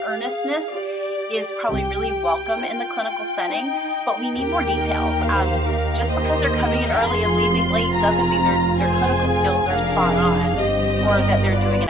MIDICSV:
0, 0, Header, 1, 6, 480
1, 0, Start_track
1, 0, Key_signature, -3, "minor"
1, 0, Tempo, 921659
1, 380, Tempo, 990099
1, 860, Time_signature, 3, 2, 24, 8
1, 860, Tempo, 888889
1, 1820, Tempo, 864553
1, 3260, Tempo, 961538
1, 3740, Tempo, 882353
1, 5660, Tempo, 967742
1, 6298, End_track
2, 0, Start_track
2, 0, Title_t, "Violin section"
2, 0, Program_c, 0, 48
2, 0, Note_on_c, 0, 77, 52
2, 376, Note_on_c, 0, 74, 52
2, 377, Note_off_c, 0, 77, 0
2, 857, Note_on_c, 0, 79, 63
2, 858, Note_off_c, 0, 74, 0
2, 2277, Note_off_c, 0, 79, 0
2, 2299, Note_on_c, 0, 79, 69
2, 2767, Note_off_c, 0, 79, 0
2, 2781, Note_on_c, 0, 77, 64
2, 3252, Note_on_c, 0, 75, 68
2, 3261, Note_off_c, 0, 77, 0
2, 3736, Note_off_c, 0, 75, 0
2, 3741, Note_on_c, 0, 84, 77
2, 4216, Note_on_c, 0, 82, 75
2, 4218, Note_off_c, 0, 84, 0
2, 4680, Note_off_c, 0, 82, 0
2, 4685, Note_on_c, 0, 80, 77
2, 5160, Note_off_c, 0, 80, 0
2, 5173, Note_on_c, 0, 77, 77
2, 5659, Note_off_c, 0, 77, 0
2, 5668, Note_on_c, 0, 75, 72
2, 6129, Note_on_c, 0, 74, 64
2, 6135, Note_off_c, 0, 75, 0
2, 6298, Note_off_c, 0, 74, 0
2, 6298, End_track
3, 0, Start_track
3, 0, Title_t, "Viola section"
3, 0, Program_c, 1, 48
3, 0, Note_on_c, 1, 67, 41
3, 137, Note_off_c, 1, 67, 0
3, 143, Note_on_c, 1, 68, 38
3, 382, Note_off_c, 1, 68, 0
3, 384, Note_on_c, 1, 67, 45
3, 1341, Note_on_c, 1, 65, 43
3, 1343, Note_off_c, 1, 67, 0
3, 1810, Note_off_c, 1, 65, 0
3, 1825, Note_on_c, 1, 63, 46
3, 2303, Note_on_c, 1, 67, 50
3, 2304, Note_off_c, 1, 63, 0
3, 2539, Note_off_c, 1, 67, 0
3, 2543, Note_on_c, 1, 70, 49
3, 2779, Note_off_c, 1, 70, 0
3, 2785, Note_on_c, 1, 72, 52
3, 3019, Note_on_c, 1, 70, 48
3, 3021, Note_off_c, 1, 72, 0
3, 3261, Note_off_c, 1, 70, 0
3, 3269, Note_on_c, 1, 72, 57
3, 3496, Note_off_c, 1, 72, 0
3, 3498, Note_on_c, 1, 70, 52
3, 3740, Note_off_c, 1, 70, 0
3, 3742, Note_on_c, 1, 68, 55
3, 3984, Note_off_c, 1, 68, 0
3, 3987, Note_on_c, 1, 65, 61
3, 4692, Note_off_c, 1, 65, 0
3, 4695, Note_on_c, 1, 72, 59
3, 4933, Note_off_c, 1, 72, 0
3, 4941, Note_on_c, 1, 68, 56
3, 5177, Note_off_c, 1, 68, 0
3, 5178, Note_on_c, 1, 70, 58
3, 5412, Note_off_c, 1, 70, 0
3, 5414, Note_on_c, 1, 68, 57
3, 5654, Note_on_c, 1, 67, 53
3, 5659, Note_off_c, 1, 68, 0
3, 5887, Note_off_c, 1, 67, 0
3, 5888, Note_on_c, 1, 70, 49
3, 6124, Note_off_c, 1, 70, 0
3, 6130, Note_on_c, 1, 71, 43
3, 6298, Note_off_c, 1, 71, 0
3, 6298, End_track
4, 0, Start_track
4, 0, Title_t, "Violin section"
4, 0, Program_c, 2, 48
4, 0, Note_on_c, 2, 65, 36
4, 0, Note_on_c, 2, 74, 36
4, 261, Note_off_c, 2, 74, 0
4, 262, Note_off_c, 2, 65, 0
4, 376, Note_on_c, 2, 65, 40
4, 377, Note_on_c, 2, 74, 40
4, 744, Note_off_c, 2, 65, 0
4, 744, Note_off_c, 2, 74, 0
4, 1339, Note_on_c, 2, 63, 43
4, 1339, Note_on_c, 2, 72, 43
4, 1701, Note_off_c, 2, 63, 0
4, 1701, Note_off_c, 2, 72, 0
4, 1823, Note_on_c, 2, 72, 44
4, 1827, Note_on_c, 2, 63, 46
4, 2185, Note_off_c, 2, 72, 0
4, 2187, Note_off_c, 2, 63, 0
4, 2303, Note_on_c, 2, 70, 42
4, 2304, Note_on_c, 2, 67, 45
4, 2522, Note_off_c, 2, 70, 0
4, 2523, Note_off_c, 2, 67, 0
4, 2543, Note_on_c, 2, 67, 38
4, 2544, Note_on_c, 2, 63, 38
4, 2770, Note_off_c, 2, 67, 0
4, 2777, Note_on_c, 2, 67, 40
4, 2779, Note_on_c, 2, 70, 40
4, 2780, Note_off_c, 2, 63, 0
4, 3012, Note_off_c, 2, 67, 0
4, 3018, Note_off_c, 2, 70, 0
4, 3019, Note_on_c, 2, 67, 37
4, 3021, Note_on_c, 2, 63, 40
4, 3256, Note_off_c, 2, 67, 0
4, 3261, Note_off_c, 2, 63, 0
4, 3263, Note_on_c, 2, 67, 43
4, 3263, Note_on_c, 2, 70, 44
4, 3481, Note_off_c, 2, 67, 0
4, 3482, Note_off_c, 2, 70, 0
4, 3504, Note_on_c, 2, 63, 43
4, 3504, Note_on_c, 2, 67, 45
4, 3738, Note_on_c, 2, 68, 49
4, 3739, Note_on_c, 2, 65, 48
4, 3743, Note_off_c, 2, 63, 0
4, 3743, Note_off_c, 2, 67, 0
4, 3965, Note_off_c, 2, 68, 0
4, 3966, Note_off_c, 2, 65, 0
4, 3994, Note_on_c, 2, 65, 43
4, 3998, Note_on_c, 2, 60, 42
4, 4217, Note_off_c, 2, 65, 0
4, 4223, Note_on_c, 2, 68, 46
4, 4224, Note_on_c, 2, 65, 49
4, 4225, Note_off_c, 2, 60, 0
4, 4448, Note_off_c, 2, 65, 0
4, 4453, Note_on_c, 2, 60, 42
4, 4454, Note_on_c, 2, 65, 43
4, 4455, Note_off_c, 2, 68, 0
4, 4686, Note_off_c, 2, 65, 0
4, 4690, Note_off_c, 2, 60, 0
4, 4693, Note_on_c, 2, 65, 49
4, 4694, Note_on_c, 2, 68, 50
4, 4915, Note_off_c, 2, 65, 0
4, 4916, Note_off_c, 2, 68, 0
4, 4935, Note_on_c, 2, 60, 45
4, 4936, Note_on_c, 2, 65, 43
4, 5170, Note_on_c, 2, 62, 54
4, 5170, Note_on_c, 2, 68, 51
4, 5174, Note_off_c, 2, 60, 0
4, 5174, Note_off_c, 2, 65, 0
4, 5636, Note_off_c, 2, 62, 0
4, 5636, Note_off_c, 2, 68, 0
4, 5654, Note_on_c, 2, 60, 50
4, 5654, Note_on_c, 2, 67, 51
4, 6118, Note_off_c, 2, 67, 0
4, 6128, Note_off_c, 2, 60, 0
4, 6128, Note_on_c, 2, 59, 47
4, 6128, Note_on_c, 2, 65, 47
4, 6298, Note_off_c, 2, 59, 0
4, 6298, Note_off_c, 2, 65, 0
4, 6298, End_track
5, 0, Start_track
5, 0, Title_t, "Cello section"
5, 0, Program_c, 3, 48
5, 853, Note_on_c, 3, 48, 50
5, 1246, Note_off_c, 3, 48, 0
5, 2296, Note_on_c, 3, 39, 50
5, 3717, Note_off_c, 3, 39, 0
5, 3736, Note_on_c, 3, 41, 57
5, 5148, Note_off_c, 3, 41, 0
5, 5167, Note_on_c, 3, 41, 53
5, 5635, Note_off_c, 3, 41, 0
5, 5654, Note_on_c, 3, 43, 51
5, 6298, Note_off_c, 3, 43, 0
5, 6298, End_track
6, 0, Start_track
6, 0, Title_t, "Double bass section"
6, 0, Program_c, 4, 48
6, 858, Note_on_c, 4, 36, 47
6, 1248, Note_off_c, 4, 36, 0
6, 2303, Note_on_c, 4, 39, 48
6, 3720, Note_off_c, 4, 39, 0
6, 3741, Note_on_c, 4, 29, 52
6, 5151, Note_off_c, 4, 29, 0
6, 5172, Note_on_c, 4, 29, 52
6, 5637, Note_off_c, 4, 29, 0
6, 5659, Note_on_c, 4, 31, 53
6, 6298, Note_off_c, 4, 31, 0
6, 6298, End_track
0, 0, End_of_file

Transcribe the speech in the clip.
earnestness is probably really welcome in the clinical setting. But we need more details. Um, just because they're coming in early and leaving late doesn't mean their their clinical skills are spot on or that they're doing an